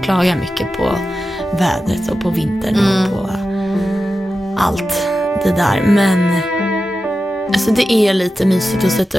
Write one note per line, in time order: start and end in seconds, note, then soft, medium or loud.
0.00 0.72 C3 soft
0.00 1.40 E4 medium
0.00 1.89 G4 soft
0.91 1.64 F3 soft
1.39 1.85 D4 medium
1.86 2.57 F3 soft
1.86 2.83 A3 medium
1.86 2.34 F4 soft
2.33 2.82 A4 soft
2.79 3.55 B2 medium
2.79 4.77 G3 medium
2.79 3.27 B4 soft
3.28 3.76 G4 soft
3.74 4.52 F3 soft
3.74 4.28 A4 soft
4.27 4.79 G4 soft
4.75 5.46 F3 medium
4.75 5.67 D4 medium
4.75 5.25 F4 soft
5.24 5.69 G4 soft
5.67 6.41 C3 medium
5.67 7.05 E4 medium
5.67 6.17 A4 medium
6.15 6.61 B4 soft
6.58 7.26 G3 medium
6.58 7.06 A4 medium
7.03 7.51 D4 medium
7.03 8.38 G4 soft
7.48 8.16 G3 medium
7.48 7.93 C4 medium
8.37 9.00 C3 soft
8.37 9.00 A3 medium
8.37 9.00 E4 medium
8.37 8.85 A4 medium
8.83 9.00 B4 medium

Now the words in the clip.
klagar mycket på vädret och på vintern Mm. och på allt det där. Men alltså det är lite mysigt att sätta